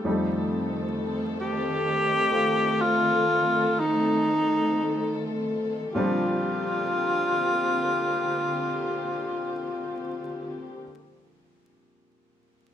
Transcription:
Already playing: upright piano A4
0.04 upright piano F2 F3 G3 A3 D#4, string section D#3 A3 C4 F4 A4
1.41 tenor saxophone G4
2.31 upright piano A3 C4 F4
2.81 tenor saxophone F4
3.80 tenor saxophone D#4
5.95 upright piano A#2 F3 G3 C4 D4, string section D3 A#3 C4 F4 G4, tenor saxophone F4

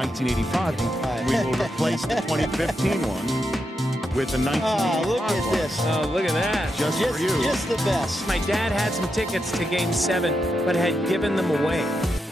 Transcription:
0.03 analog synth bass F2, tine electric piano F3 A3 C4 D4 F4, violin section A4 F5 D6, kick, closed hi-hat
0.18 maracas
0.28 analog synth bass F1, open hi-hat
0.43 analog synth bass F2, closed hi-hat, maracas
0.53 analog synth bass F2, kick, snare, closed hi-hat
0.68 maracas
0.78 analog synth bass A#2, tine electric piano F3 A#3 C4 C#4 F4, violin section A#4 C6, open hi-hat
0.93 closed hi-hat, maracas
1.03 analog synth bass A#1, kick, closed hi-hat
1.17 closed hi-hat, maracas
1.28 analog synth bass A#2, kick, open hi-hat
1.43 analog synth bass A#1, maracas
1.53 analog synth bass A#1, kick, snare, closed hi-hat
1.68 maracas
1.78 analog synth bass A#2, open hi-hat
1.92 closed hi-hat, maracas
2.03 analog synth bass A#1, tine electric piano G3 A3 D4 D#4 F4, violin section A4 F5 G5 D6, kick, closed hi-hat, maracas
2.18 snare, maracas
2.28 analog synth bass A#2, open hi-hat
2.43 analog synth bass A#1, closed hi-hat, maracas
2.54 analog synth bass A#1, kick, snare, closed hi-hat
2.68 maracas
2.78 analog synth bass C3, tine electric piano G3 A#3 C4 E4 G4, violin section A#4 E5 C6, open hi-hat
2.93 closed hi-hat, maracas
3.03 analog synth bass C2, kick, closed hi-hat, maracas
3.17 closed hi-hat, maracas
3.28 analog synth bass C3, open hi-hat
3.43 analog synth bass C2, open hi-hat, maracas
3.53 analog synth bass C2, kick, snare, closed hi-hat
3.68 maracas
3.78 analog synth bass C3, open hi-hat
3.92 closed hi-hat, maracas
4.03 analog synth bass F2, tine electric piano F3 A3 C4 D4 F4, violin section A4 F5 D6, kick, closed hi-hat, maracas, shaker
4.18 maracas
4.28 analog synth bass F1, open hi-hat, shaker
4.42 analog synth bass F2, closed hi-hat, maracas, shaker
4.53 analog synth bass F2, kick, snare, closed hi-hat, shaker
4.68 maracas
4.78 analog synth bass A#2, tine electric piano F3 A#3 C4 C#4 F4, violin section A#5 C6, open hi-hat, shaker
4.92 closed hi-hat, maracas, shaker
5.03 analog synth bass A#1, tine electric piano F3 A3 C4 C#4 F4, kick, closed hi-hat, maracas, shaker
5.18 closed hi-hat, maracas
5.28 analog synth bass A#2, kick, open hi-hat, shaker
5.42 analog synth bass A#1, maracas, shaker
5.53 analog synth bass A#1, kick, snare, closed hi-hat, maracas, shaker
5.68 maracas
5.78 analog synth bass A#2, tine electric piano F3 A#3 C4 C#4 F4, open hi-hat, shaker
5.93 closed hi-hat, maracas, shaker
6.03 analog synth bass A#1, tine electric piano F3 A3 C4 D4 F4, violin section A4 F5 G5 D6, kick, closed hi-hat, maracas, shaker
6.18 snare, maracas
6.28 analog synth bass A#2, open hi-hat, shaker
6.42 analog synth bass A#1, closed hi-hat, maracas, shaker
6.53 analog synth bass A#1, kick, snare, closed hi-hat, maracas, shaker
6.67 maracas
6.78 analog synth bass C3, tine electric piano E3 A#3 C4 E4, violin section E5 A#5 C6, open hi-hat, shaker
6.92 closed hi-hat, maracas, shaker
7.03 analog synth bass C2, tine electric piano E3 A3 C4 D4 E4, kick, closed hi-hat, maracas, shaker
7.17 closed hi-hat, maracas
7.28 analog synth bass C3, open hi-hat, shaker
7.42 analog synth bass C2, open hi-hat, maracas, shaker
7.52 analog synth bass C2, kick, snare, closed hi-hat, maracas, shaker
7.67 maracas
7.77 analog synth bass C3, tine electric piano E3 A#3 C4 E4, open hi-hat, shaker
7.92 closed hi-hat, maracas, shaker
8.02 analog synth bass F2, tine electric piano F3 A3 C4 D4, violin section A4 F5 D6, kick, closed hi-hat, maracas, shaker
8.18 maracas
8.28 analog synth bass F1, open hi-hat, shaker
8.42 analog synth bass F2, closed hi-hat, maracas, shaker
8.52 analog synth bass F2, tine electric piano F3 A3 C4 D4 F4, kick, snare, closed hi-hat, maracas, shaker
8.68 maracas
8.78 analog synth bass A#2, violin section A#5 C6, open hi-hat, shaker
8.92 closed hi-hat, maracas, shaker
9.02 analog synth bass A#1, tine electric piano F3 A3 C4 C#4 F4, kick, closed hi-hat, maracas, shaker
9.18 closed hi-hat, maracas
9.28 analog synth bass A#2, kick, open hi-hat, shaker
9.42 analog synth bass A#1, maracas, shaker
9.52 analog synth bass A#1, tine electric piano F3 A3 C4 C#4 F4, kick, snare, closed hi-hat, maracas, shaker
9.67 maracas
9.78 analog synth bass A#2, open hi-hat, shaker
9.92 closed hi-hat, maracas, shaker
10.03 tine electric piano F3 A3 C4 D4 F4
10.28 tine electric piano F3 A3 C4 D4 F4
10.53 tine electric piano F3 A3 C4 D4 F4
10.78 tine electric piano E3 A3 C4 D4 E4
11.03 tine electric piano E3 A3 C4 D4 E4
11.28 tine electric piano E3 A3 C4 D4 E4
11.53 tine electric piano E3 A3 C4 D4 E4
11.78 tine electric piano E3 A3 C4 D4 E4
12.03 analog synth bass F2, tine electric piano F3, violin section A4 F5 D6, kick, closed hi-hat, crash, maracas, shaker

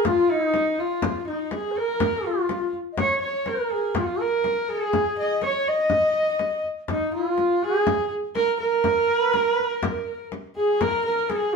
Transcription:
0.05 xiao F4, horsehead fiddle F4, frame drum
0.30 xiao D#4, horsehead fiddle D#4
0.54 frame drum
0.78 xiao F4, horsehead fiddle F4, frame drum
1.02 frame drum
1.27 horsehead fiddle D#4, xiao D#4, frame drum
1.51 xiao G#4, horsehead fiddle G#4, frame drum
1.71 xiao C#5
1.76 horsehead fiddle A#4, xiao A#4, frame drum
2.00 frame drum
2.25 xiao F4, horsehead fiddle F4
2.49 frame drum
2.73 frame drum
2.92 xiao D#5
2.97 xiao C#5, horsehead fiddle C#5, frame drum
3.22 horsehead fiddle C#5, frame drum
3.46 xiao A#4, horsehead fiddle A#4, frame drum
3.70 horsehead fiddle G#4, frame drum
3.95 horsehead fiddle F4, xiao F4, frame drum
4.20 xiao A#4, horsehead fiddle A#4
4.44 frame drum
4.68 xiao G#4, horsehead fiddle G#4, frame drum
4.93 frame drum
5.18 horsehead fiddle D#5, frame drum
5.42 xiao C#5, horsehead fiddle C#5, frame drum
5.66 horsehead fiddle D#5, xiao D#5, frame drum
5.90 frame drum
6.39 frame drum
6.64 frame drum
6.88 xiao D#4, horsehead fiddle D#4, frame drum
7.13 xiao F4, horsehead fiddle F4, frame drum
7.38 frame drum
7.62 xiao G#4, horsehead fiddle G#4, frame drum
7.87 frame drum
8.35 horsehead fiddle A#4, xiao A#4, frame drum
8.60 horsehead fiddle A#4, xiao A#4, frame drum
8.84 frame drum
9.08 frame drum
9.19 horsehead fiddle B4
9.34 horsehead fiddle A#4, frame drum
9.53 horsehead fiddle B4
9.59 frame drum
9.69 horsehead fiddle A#4
9.83 frame drum
10.32 frame drum
10.56 horsehead fiddle G#4, xiao G#4, frame drum
10.80 xiao A#4, horsehead fiddle A#4, frame drum
11.05 xiao A#4, horsehead fiddle A#4
11.17 frame drum
11.29 horsehead fiddle G#4, xiao G#4, frame drum

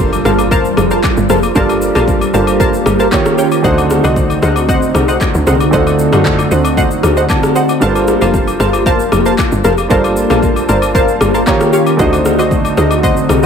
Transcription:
Already playing: log drum bass F1, grand piano G3 D4 F4 A4 A#4 C5, analog synth pad G3 A#3 F4, synth stab A#4 C5 F5 A5, impact
0.13 high agogo, shaker
0.25 log drum bass G1, synth stab A#4 C5 F5 A5, cross-stick, shaker
0.39 high agogo, shaker
0.51 synth stab A#4 C5 F5 A5, kick, shaker
0.65 shaker
0.77 log drum bass F1, cross-stick, high agogo, shaker
0.91 synth stab A#4 C5 F5 A5, shaker
1.04 kick, clap, high agogo, shaker
1.17 log drum bass G1, shaker
1.29 log drum bass F1, synth stab A#4 C5 F5 A5, cross-stick, shaker
1.43 high agogo, shaker
1.55 log drum bass G1, grand piano G3 D4 F4 A4 A#4 D5, analog synth pad G4, synth stab A#4 C5 F5 A5, kick, shaker
1.69 high agogo, shaker
1.82 shaker
1.95 log drum bass A#1, synth stab A#4 C5 F5 A5, cross-stick, high agogo, shaker
2.08 kick, shaker
2.21 high agogo, shaker
2.33 log drum bass G1, grand piano G3 D4 F4 A4 A#4 C5, synth stab A#4 C5 F5 A5, shaker
2.47 high agogo, shaker
2.60 synth stab A#4 C5 F5 A5, kick, shaker
2.74 shaker
2.86 log drum bass G1, cross-stick, high agogo, shaker
2.99 synth stab A#4 C5 F5 A5, shaker
3.11 grand piano D#3 A#3 F4 G4 C#5, analog synth pad D#3 C#4 F4, kick, clap, high agogo, shaker
3.26 cross-stick, shaker
3.38 synth stab C#5 F5 G5, shaker
3.52 high agogo, shaker
3.62 log drum bass D2, grand piano D3 A3 D#4 F#4, analog synth pad D3 C4 D#4 F#4, synth stab C5 D#5 F#5, kick, shaker
3.67 grand piano C5
3.78 high agogo, shaker
3.90 cross-stick, shaker
4.04 log drum bass C2, synth stab C5 D#5 F#5, high agogo, shaker
4.16 kick, shaker
4.30 high agogo, shaker
4.42 log drum bass D2, synth stab C5 D#5 F#5, cross-stick, shaker
4.56 high agogo, shaker
4.69 synth stab C5 D#5 F#5, kick, shaker
4.82 shaker
4.94 log drum bass C2, cross-stick, high agogo, shaker
5.08 synth stab C5 D#5 F#5, shaker
5.21 kick, clap, high agogo, shaker
5.35 log drum bass D2, shaker
5.47 log drum bass C2, synth stab C5 D#5 F#5, cross-stick, shaker
5.60 high agogo, shaker
5.71 log drum bass D2, grand piano D3 A3 D#4 F4, synth stab C5 D#5 F#5, kick, shaker
5.75 grand piano A4
5.80 grand piano F#4
5.87 high agogo, shaker
5.99 shaker
6.12 log drum bass F#2, synth stab C5 D#5 F#5, cross-stick, high agogo, shaker
6.25 kick, clap, shaker
6.39 high agogo, shaker
6.51 log drum bass D2, synth stab C5 D#5 F#5, shaker
6.65 high agogo, shaker
6.77 synth stab C5 D#5 F#5, kick, shaker
6.91 shaker
7.03 log drum bass D2, cross-stick, high agogo, shaker
7.17 synth stab C5 D#5 F#5, shaker
7.30 grand piano A5, kick, clap, high agogo, shaker
7.43 cross-stick, shaker
7.56 synth stab C5 D#5 F#5, grand piano F#5, shaker
7.69 high agogo, shaker
7.80 log drum bass G1, grand piano G3 D4 F4 A4 A#4, analog synth pad A#3 F4 G4, synth stab A#4 C5 F5 A5, shaker
7.84 grand piano B4
7.90 grand piano C5
7.96 high agogo, shaker
8.08 cross-stick, shaker
8.21 log drum bass F1, synth stab A#4 C5 F5 A5, high agogo, shaker
8.34 kick, shaker
8.48 high agogo, shaker
8.60 log drum bass G1, synth stab A#4 C5 F5 A5, cross-stick, shaker
8.73 high agogo, shaker
8.86 synth stab A#4 C5 F5 A5, kick, shaker
9.00 shaker
9.12 log drum bass F1, cross-stick, high agogo, shaker
9.26 synth stab A#4 C5 F5 A5, shaker
9.38 kick, clap, high agogo, shaker
9.52 log drum bass G1, shaker
9.64 log drum bass F1, synth stab A#4 C5 F5 A5, cross-stick, shaker
9.78 high agogo, shaker
9.89 log drum bass G1, grand piano G3 D4 F4 A4 A#4, synth stab A#4 C5 F5 A5, analog synth pad A5, kick, shaker
9.93 grand piano C5
10.04 high agogo, shaker
10.17 shaker
10.30 log drum bass A#1, synth stab A#4 C5 F5 A5, cross-stick, high agogo, shaker
10.43 kick, shaker
10.56 high agogo, shaker
10.69 log drum bass G1, synth stab A#4 C5 F5 A5, grand piano D5, shaker
10.82 high agogo, shaker
10.95 synth stab A#4 C5 F5 A5, grand piano F5, kick, shaker
11.08 shaker
11.21 log drum bass G1, cross-stick, high agogo, shaker
11.34 synth stab A#4 C5 F5 A5, shaker
11.46 grand piano D#3 A#3 F4 G4 C#5 A#5, analog synth pad D#3 C#4 G4, kick, clap, high agogo, shaker
11.61 cross-stick, shaker
11.73 synth stab G4 C#5 F5, shaker
11.87 high agogo, shaker
11.97 log drum bass D2, grand piano D3 A3 D#4 F#4, analog synth pad D3 C4 D#4 F#4, synth stab F#4 C5 D#5, kick, shaker
12.01 grand piano C5
12.13 high agogo, shaker
12.25 cross-stick, shaker
12.39 log drum bass C2, synth stab F#4 C5 D#5, high agogo, shaker
12.51 kick, shaker
12.65 high agogo, shaker
12.77 log drum bass D2, synth stab F#4 C5 D#5, cross-stick, shaker
12.91 high agogo, shaker
13.03 synth stab F#4 C5 D#5, kick, shaker
13.17 shaker
13.29 log drum bass C2, cross-stick, high agogo, shaker

